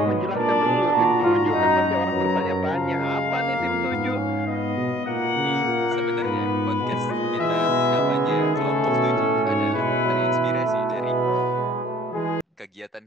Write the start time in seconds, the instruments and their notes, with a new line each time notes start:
Already playing: bass trombone G#2
0.06 trombone B3, flugelhorn B4
0.35 bass trombone A#2, trombone D4, flugelhorn A#4, trumpet D5
0.63 bass trombone B2, flugelhorn G#4
0.93 bass trombone A#2, flugelhorn F#4, trumpet A#5
1.23 bass trombone G#2, trombone F4, flugelhorn F#4
1.52 bass trombone F#2, trombone D#4
2.11 bass trombone F#2, trombone F#3, flugelhorn B4
2.41 bass trombone F#2, flugelhorn A#4
2.70 bass trombone C#3, trombone F3, trumpet F5
3.00 trombone G#3
3.30 trombone A#3
3.59 bass trombone F2
3.88 bass trombone G#2, trombone B3
4.18 trombone C#4
4.47 trombone B3, trumpet D#5
4.76 bass trombone B2
5.05 bass trombone A#2, trombone A#3, trumpet F#5
5.35 bass trombone C#3
5.64 bass trombone A#2
5.93 trumpet A#4
6.22 bass trombone G#2, trombone B3, trumpet B4
6.81 bass trombone B2, trombone G#3
7.10 bass trombone A#2, trumpet D#5
7.38 bass trombone E3, trombone G#3, flugelhorn B3, trumpet E5
7.68 bass trombone B2
7.97 bass trombone C#3, trombone G#3
8.26 bass trombone D#3, trumpet G#4
8.55 bass trombone C#3, trombone A3, flugelhorn C#4, trumpet A4
8.87 bass trombone B2
9.16 bass trombone A2
9.44 bass trombone G#2, trumpet C#5
9.74 bass trombone B2, trombone G#3, flugelhorn E4, trumpet B4
10.05 trombone F#3
10.34 trombone E3
10.64 trombone A3
10.94 bass trombone B2, trombone G#3, flugelhorn B3, trumpet B4
11.25 trombone F#3
11.54 trombone G#3
11.84 trombone A3
12.13 bass trombone E3, trombone G#3, trumpet G#4